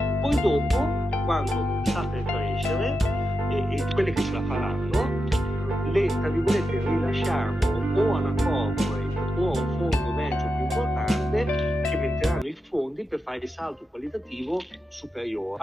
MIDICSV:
0, 0, Header, 1, 7, 480
1, 0, Start_track
1, 0, Tempo, 768836
1, 440, Time_signature, 12, 3, 24, 8
1, 7752, End_track
2, 0, Start_track
2, 0, Title_t, "Clean electric guitar"
2, 0, Program_c, 0, 27
2, 0, Note_on_c, 0, 76, 72
2, 223, Note_off_c, 0, 76, 0
2, 235, Note_on_c, 0, 77, 86
2, 673, Note_off_c, 0, 77, 0
2, 705, Note_on_c, 0, 79, 74
2, 939, Note_off_c, 0, 79, 0
2, 946, Note_on_c, 0, 79, 82
2, 1427, Note_off_c, 0, 79, 0
2, 1429, Note_on_c, 0, 77, 71
2, 1653, Note_off_c, 0, 77, 0
2, 1655, Note_on_c, 0, 76, 78
2, 1895, Note_off_c, 0, 76, 0
2, 1906, Note_on_c, 0, 77, 71
2, 3308, Note_off_c, 0, 77, 0
2, 6202, Note_on_c, 0, 81, 98
2, 6438, Note_off_c, 0, 81, 0
2, 6441, Note_on_c, 0, 78, 91
2, 6685, Note_off_c, 0, 78, 0
2, 6692, Note_on_c, 0, 78, 83
2, 7140, Note_off_c, 0, 78, 0
2, 7174, Note_on_c, 0, 74, 73
2, 7397, Note_on_c, 0, 76, 93
2, 7413, Note_off_c, 0, 74, 0
2, 7752, Note_off_c, 0, 76, 0
2, 7752, End_track
3, 0, Start_track
3, 0, Title_t, "Tonewheel organ"
3, 0, Program_c, 1, 16
3, 0, Note_on_c, 1, 59, 64
3, 0, Note_on_c, 1, 65, 68
3, 0, Note_on_c, 1, 67, 65
3, 416, Note_off_c, 1, 59, 0
3, 416, Note_off_c, 1, 67, 0
3, 417, Note_off_c, 1, 65, 0
3, 448, Note_on_c, 1, 59, 65
3, 449, Note_on_c, 1, 67, 66
3, 454, Note_on_c, 1, 65, 67
3, 3299, Note_off_c, 1, 59, 0
3, 3299, Note_off_c, 1, 67, 0
3, 3302, Note_off_c, 1, 65, 0
3, 3322, Note_on_c, 1, 67, 65
3, 3323, Note_on_c, 1, 59, 64
3, 3324, Note_on_c, 1, 77, 63
3, 6175, Note_off_c, 1, 59, 0
3, 6175, Note_off_c, 1, 67, 0
3, 6176, Note_off_c, 1, 77, 0
3, 6201, Note_on_c, 1, 60, 61
3, 6205, Note_on_c, 1, 74, 64
3, 6208, Note_on_c, 1, 66, 60
3, 7752, Note_off_c, 1, 60, 0
3, 7752, Note_off_c, 1, 66, 0
3, 7752, Note_off_c, 1, 74, 0
3, 7752, End_track
4, 0, Start_track
4, 0, Title_t, "Electric slide guitar"
4, 0, Program_c, 2, 29
4, 2607, Note_on_c, 2, 62, 89
4, 2837, Note_off_c, 2, 62, 0
4, 2848, Note_on_c, 2, 65, 75
4, 3077, Note_off_c, 2, 65, 0
4, 3080, Note_on_c, 2, 67, 83
4, 3785, Note_off_c, 2, 67, 0
4, 3785, Note_on_c, 2, 65, 83
4, 4134, Note_off_c, 2, 65, 0
4, 4177, Note_on_c, 2, 70, 65
4, 4401, Note_off_c, 2, 70, 0
4, 4422, Note_on_c, 2, 67, 73
4, 4644, Note_off_c, 2, 67, 0
4, 4652, Note_on_c, 2, 65, 68
4, 4879, Note_off_c, 2, 65, 0
4, 4887, Note_on_c, 2, 62, 75
4, 5233, Note_off_c, 2, 62, 0
4, 5253, Note_on_c, 2, 62, 74
4, 5479, Note_off_c, 2, 62, 0
4, 7752, End_track
5, 0, Start_track
5, 0, Title_t, "Grand piano"
5, 0, Program_c, 3, 0
5, 0, Note_on_c, 3, 59, 51
5, 0, Note_on_c, 3, 65, 47
5, 0, Note_on_c, 3, 69, 60
5, 140, Note_off_c, 3, 69, 0
5, 141, Note_off_c, 3, 59, 0
5, 141, Note_off_c, 3, 65, 0
5, 206, Note_on_c, 3, 65, 46
5, 207, Note_on_c, 3, 69, 55
5, 210, Note_on_c, 3, 59, 51
5, 383, Note_off_c, 3, 65, 0
5, 383, Note_off_c, 3, 69, 0
5, 385, Note_off_c, 3, 59, 0
5, 454, Note_on_c, 3, 69, 71
5, 455, Note_on_c, 3, 59, 62
5, 456, Note_on_c, 3, 65, 59
5, 627, Note_off_c, 3, 69, 0
5, 628, Note_off_c, 3, 59, 0
5, 628, Note_off_c, 3, 65, 0
5, 698, Note_on_c, 3, 65, 46
5, 699, Note_on_c, 3, 59, 52
5, 701, Note_on_c, 3, 69, 59
5, 869, Note_off_c, 3, 65, 0
5, 870, Note_off_c, 3, 59, 0
5, 871, Note_off_c, 3, 69, 0
5, 926, Note_on_c, 3, 69, 59
5, 928, Note_on_c, 3, 59, 54
5, 931, Note_on_c, 3, 65, 50
5, 1103, Note_off_c, 3, 69, 0
5, 1104, Note_off_c, 3, 59, 0
5, 1106, Note_off_c, 3, 65, 0
5, 1172, Note_on_c, 3, 65, 47
5, 1175, Note_on_c, 3, 59, 52
5, 1176, Note_on_c, 3, 69, 54
5, 1346, Note_off_c, 3, 65, 0
5, 1347, Note_off_c, 3, 59, 0
5, 1348, Note_off_c, 3, 69, 0
5, 1409, Note_on_c, 3, 69, 62
5, 1411, Note_on_c, 3, 65, 48
5, 1412, Note_on_c, 3, 59, 54
5, 1585, Note_off_c, 3, 69, 0
5, 1586, Note_off_c, 3, 59, 0
5, 1586, Note_off_c, 3, 65, 0
5, 1645, Note_on_c, 3, 59, 52
5, 1649, Note_on_c, 3, 67, 57
5, 1651, Note_on_c, 3, 65, 47
5, 1823, Note_off_c, 3, 59, 0
5, 1825, Note_off_c, 3, 67, 0
5, 1826, Note_off_c, 3, 65, 0
5, 1885, Note_on_c, 3, 65, 52
5, 1887, Note_on_c, 3, 69, 59
5, 1888, Note_on_c, 3, 59, 57
5, 2063, Note_off_c, 3, 65, 0
5, 2064, Note_off_c, 3, 59, 0
5, 2064, Note_off_c, 3, 69, 0
5, 2114, Note_on_c, 3, 69, 58
5, 2119, Note_on_c, 3, 59, 57
5, 2122, Note_on_c, 3, 65, 49
5, 2297, Note_off_c, 3, 69, 0
5, 2299, Note_off_c, 3, 59, 0
5, 2301, Note_off_c, 3, 65, 0
5, 2366, Note_on_c, 3, 59, 52
5, 2371, Note_on_c, 3, 71, 59
5, 2373, Note_on_c, 3, 65, 46
5, 2543, Note_off_c, 3, 59, 0
5, 2545, Note_off_c, 3, 71, 0
5, 2547, Note_off_c, 3, 65, 0
5, 2597, Note_on_c, 3, 69, 66
5, 2599, Note_on_c, 3, 59, 61
5, 2599, Note_on_c, 3, 65, 54
5, 2779, Note_off_c, 3, 69, 0
5, 2780, Note_off_c, 3, 59, 0
5, 2780, Note_off_c, 3, 65, 0
5, 2831, Note_on_c, 3, 65, 55
5, 2833, Note_on_c, 3, 59, 64
5, 2837, Note_on_c, 3, 69, 69
5, 3016, Note_off_c, 3, 59, 0
5, 3016, Note_off_c, 3, 65, 0
5, 3018, Note_off_c, 3, 69, 0
5, 3079, Note_on_c, 3, 69, 71
5, 3083, Note_on_c, 3, 59, 63
5, 3083, Note_on_c, 3, 65, 57
5, 3259, Note_off_c, 3, 69, 0
5, 3261, Note_off_c, 3, 59, 0
5, 3261, Note_off_c, 3, 65, 0
5, 3316, Note_on_c, 3, 59, 70
5, 3320, Note_on_c, 3, 69, 78
5, 3321, Note_on_c, 3, 65, 63
5, 3498, Note_off_c, 3, 59, 0
5, 3500, Note_off_c, 3, 65, 0
5, 3500, Note_off_c, 3, 69, 0
5, 3554, Note_on_c, 3, 59, 58
5, 3561, Note_on_c, 3, 65, 56
5, 3561, Note_on_c, 3, 69, 68
5, 3737, Note_off_c, 3, 59, 0
5, 3740, Note_off_c, 3, 65, 0
5, 3740, Note_off_c, 3, 69, 0
5, 3796, Note_on_c, 3, 69, 66
5, 3797, Note_on_c, 3, 59, 59
5, 3804, Note_on_c, 3, 65, 53
5, 3978, Note_off_c, 3, 69, 0
5, 3979, Note_off_c, 3, 59, 0
5, 3982, Note_off_c, 3, 65, 0
5, 4038, Note_on_c, 3, 69, 68
5, 4039, Note_on_c, 3, 59, 57
5, 4040, Note_on_c, 3, 65, 57
5, 4219, Note_off_c, 3, 59, 0
5, 4219, Note_off_c, 3, 69, 0
5, 4220, Note_off_c, 3, 65, 0
5, 4283, Note_on_c, 3, 59, 63
5, 4283, Note_on_c, 3, 65, 57
5, 4284, Note_on_c, 3, 69, 68
5, 4461, Note_off_c, 3, 59, 0
5, 4461, Note_off_c, 3, 65, 0
5, 4462, Note_off_c, 3, 69, 0
5, 4506, Note_on_c, 3, 69, 65
5, 4508, Note_on_c, 3, 59, 58
5, 4508, Note_on_c, 3, 65, 53
5, 4693, Note_off_c, 3, 69, 0
5, 4694, Note_off_c, 3, 59, 0
5, 4694, Note_off_c, 3, 65, 0
5, 4758, Note_on_c, 3, 59, 63
5, 4761, Note_on_c, 3, 65, 59
5, 4761, Note_on_c, 3, 69, 70
5, 4939, Note_off_c, 3, 59, 0
5, 4940, Note_off_c, 3, 65, 0
5, 4940, Note_off_c, 3, 69, 0
5, 4978, Note_on_c, 3, 69, 66
5, 4984, Note_on_c, 3, 65, 58
5, 4986, Note_on_c, 3, 59, 64
5, 5168, Note_off_c, 3, 69, 0
5, 5171, Note_off_c, 3, 65, 0
5, 5172, Note_off_c, 3, 59, 0
5, 5228, Note_on_c, 3, 69, 66
5, 5230, Note_on_c, 3, 65, 54
5, 5232, Note_on_c, 3, 59, 56
5, 5413, Note_off_c, 3, 69, 0
5, 5415, Note_off_c, 3, 59, 0
5, 5415, Note_off_c, 3, 65, 0
5, 5472, Note_on_c, 3, 65, 53
5, 5475, Note_on_c, 3, 59, 55
5, 5477, Note_on_c, 3, 69, 60
5, 5656, Note_off_c, 3, 65, 0
5, 5657, Note_off_c, 3, 59, 0
5, 5658, Note_off_c, 3, 69, 0
5, 5720, Note_on_c, 3, 59, 59
5, 5720, Note_on_c, 3, 65, 53
5, 5720, Note_on_c, 3, 69, 66
5, 5899, Note_off_c, 3, 65, 0
5, 5899, Note_off_c, 3, 69, 0
5, 5900, Note_off_c, 3, 59, 0
5, 5966, Note_on_c, 3, 65, 51
5, 5968, Note_on_c, 3, 59, 56
5, 5971, Note_on_c, 3, 69, 62
5, 6143, Note_off_c, 3, 59, 0
5, 6143, Note_off_c, 3, 65, 0
5, 6145, Note_off_c, 3, 69, 0
5, 6198, Note_on_c, 3, 64, 61
5, 6199, Note_on_c, 3, 66, 51
5, 6199, Note_on_c, 3, 72, 67
5, 6378, Note_off_c, 3, 64, 0
5, 6379, Note_off_c, 3, 66, 0
5, 6379, Note_off_c, 3, 72, 0
5, 6440, Note_on_c, 3, 64, 52
5, 6442, Note_on_c, 3, 72, 53
5, 6444, Note_on_c, 3, 66, 46
5, 6619, Note_off_c, 3, 64, 0
5, 6620, Note_off_c, 3, 72, 0
5, 6621, Note_off_c, 3, 66, 0
5, 6676, Note_on_c, 3, 64, 50
5, 6679, Note_on_c, 3, 66, 49
5, 6680, Note_on_c, 3, 72, 56
5, 6857, Note_off_c, 3, 64, 0
5, 6858, Note_off_c, 3, 66, 0
5, 6859, Note_off_c, 3, 72, 0
5, 6922, Note_on_c, 3, 64, 51
5, 6922, Note_on_c, 3, 66, 47
5, 6922, Note_on_c, 3, 72, 57
5, 7100, Note_off_c, 3, 64, 0
5, 7100, Note_off_c, 3, 66, 0
5, 7100, Note_off_c, 3, 72, 0
5, 7158, Note_on_c, 3, 66, 48
5, 7160, Note_on_c, 3, 64, 55
5, 7161, Note_on_c, 3, 72, 60
5, 7338, Note_off_c, 3, 66, 0
5, 7339, Note_off_c, 3, 64, 0
5, 7340, Note_off_c, 3, 72, 0
5, 7388, Note_on_c, 3, 72, 53
5, 7391, Note_on_c, 3, 64, 49
5, 7396, Note_on_c, 3, 66, 46
5, 7573, Note_off_c, 3, 72, 0
5, 7574, Note_off_c, 3, 64, 0
5, 7577, Note_off_c, 3, 66, 0
5, 7637, Note_on_c, 3, 66, 51
5, 7640, Note_on_c, 3, 64, 52
5, 7642, Note_on_c, 3, 72, 60
5, 7752, Note_off_c, 3, 64, 0
5, 7752, Note_off_c, 3, 66, 0
5, 7752, Note_off_c, 3, 72, 0
5, 7752, End_track
6, 0, Start_track
6, 0, Title_t, "Fingered electric bass"
6, 0, Program_c, 4, 33
6, 0, Note_on_c, 4, 31, 86
6, 176, Note_off_c, 4, 31, 0
6, 199, Note_on_c, 4, 38, 86
6, 420, Note_off_c, 4, 38, 0
6, 441, Note_on_c, 4, 31, 81
6, 1136, Note_off_c, 4, 31, 0
6, 1160, Note_on_c, 4, 31, 87
6, 1855, Note_off_c, 4, 31, 0
6, 1878, Note_on_c, 4, 31, 100
6, 2574, Note_off_c, 4, 31, 0
6, 2601, Note_on_c, 4, 31, 88
6, 3055, Note_off_c, 4, 31, 0
6, 3079, Note_on_c, 4, 38, 90
6, 3300, Note_off_c, 4, 38, 0
6, 3321, Note_on_c, 4, 31, 83
6, 4015, Note_off_c, 4, 31, 0
6, 4040, Note_on_c, 4, 31, 81
6, 4734, Note_off_c, 4, 31, 0
6, 4761, Note_on_c, 4, 31, 96
6, 5455, Note_off_c, 4, 31, 0
6, 5475, Note_on_c, 4, 31, 74
6, 5932, Note_off_c, 4, 31, 0
6, 5950, Note_on_c, 4, 38, 86
6, 6175, Note_off_c, 4, 38, 0
6, 6201, Note_on_c, 4, 38, 86
6, 6895, Note_off_c, 4, 38, 0
6, 6916, Note_on_c, 4, 38, 83
6, 7612, Note_off_c, 4, 38, 0
6, 7639, Note_on_c, 4, 38, 99
6, 7752, Note_off_c, 4, 38, 0
6, 7752, End_track
7, 0, Start_track
7, 0, Title_t, "Drums"
7, 201, Note_on_c, 9, 36, 67
7, 202, Note_on_c, 9, 42, 57
7, 264, Note_off_c, 9, 36, 0
7, 265, Note_off_c, 9, 42, 0
7, 438, Note_on_c, 9, 42, 75
7, 440, Note_on_c, 9, 36, 98
7, 500, Note_off_c, 9, 42, 0
7, 502, Note_off_c, 9, 36, 0
7, 918, Note_on_c, 9, 42, 59
7, 980, Note_off_c, 9, 42, 0
7, 1158, Note_on_c, 9, 42, 77
7, 1169, Note_on_c, 9, 38, 101
7, 1221, Note_off_c, 9, 42, 0
7, 1232, Note_off_c, 9, 38, 0
7, 1638, Note_on_c, 9, 42, 51
7, 1649, Note_on_c, 9, 38, 30
7, 1700, Note_off_c, 9, 42, 0
7, 1711, Note_off_c, 9, 38, 0
7, 1871, Note_on_c, 9, 42, 67
7, 1879, Note_on_c, 9, 36, 94
7, 1934, Note_off_c, 9, 42, 0
7, 1941, Note_off_c, 9, 36, 0
7, 2358, Note_on_c, 9, 42, 51
7, 2421, Note_off_c, 9, 42, 0
7, 2602, Note_on_c, 9, 42, 65
7, 2613, Note_on_c, 9, 38, 94
7, 2664, Note_off_c, 9, 42, 0
7, 2675, Note_off_c, 9, 38, 0
7, 3082, Note_on_c, 9, 36, 66
7, 3082, Note_on_c, 9, 42, 53
7, 3145, Note_off_c, 9, 36, 0
7, 3145, Note_off_c, 9, 42, 0
7, 3321, Note_on_c, 9, 36, 95
7, 3325, Note_on_c, 9, 42, 69
7, 3384, Note_off_c, 9, 36, 0
7, 3387, Note_off_c, 9, 42, 0
7, 3804, Note_on_c, 9, 42, 52
7, 3867, Note_off_c, 9, 42, 0
7, 4046, Note_on_c, 9, 42, 74
7, 4057, Note_on_c, 9, 38, 99
7, 4108, Note_off_c, 9, 42, 0
7, 4119, Note_off_c, 9, 38, 0
7, 4521, Note_on_c, 9, 42, 57
7, 4583, Note_off_c, 9, 42, 0
7, 4756, Note_on_c, 9, 42, 76
7, 4759, Note_on_c, 9, 36, 94
7, 4818, Note_off_c, 9, 42, 0
7, 4822, Note_off_c, 9, 36, 0
7, 5235, Note_on_c, 9, 42, 58
7, 5238, Note_on_c, 9, 36, 72
7, 5297, Note_off_c, 9, 42, 0
7, 5300, Note_off_c, 9, 36, 0
7, 5481, Note_on_c, 9, 42, 74
7, 5492, Note_on_c, 9, 38, 95
7, 5544, Note_off_c, 9, 42, 0
7, 5555, Note_off_c, 9, 38, 0
7, 5958, Note_on_c, 9, 42, 54
7, 6021, Note_off_c, 9, 42, 0
7, 6195, Note_on_c, 9, 42, 71
7, 6198, Note_on_c, 9, 36, 94
7, 6257, Note_off_c, 9, 42, 0
7, 6261, Note_off_c, 9, 36, 0
7, 6681, Note_on_c, 9, 42, 54
7, 6744, Note_off_c, 9, 42, 0
7, 6917, Note_on_c, 9, 42, 76
7, 6928, Note_on_c, 9, 38, 102
7, 6979, Note_off_c, 9, 42, 0
7, 6991, Note_off_c, 9, 38, 0
7, 7398, Note_on_c, 9, 42, 50
7, 7461, Note_off_c, 9, 42, 0
7, 7638, Note_on_c, 9, 42, 72
7, 7640, Note_on_c, 9, 36, 96
7, 7700, Note_off_c, 9, 42, 0
7, 7703, Note_off_c, 9, 36, 0
7, 7752, End_track
0, 0, End_of_file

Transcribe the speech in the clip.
Poi dopo, quando sta per crescere, e, e quelle che ce la faranno, le tra virgolette rilasciamo o a una corporate o a un fondo venture più importante che metteranno i fondi per fare il salto qualitativo superiore.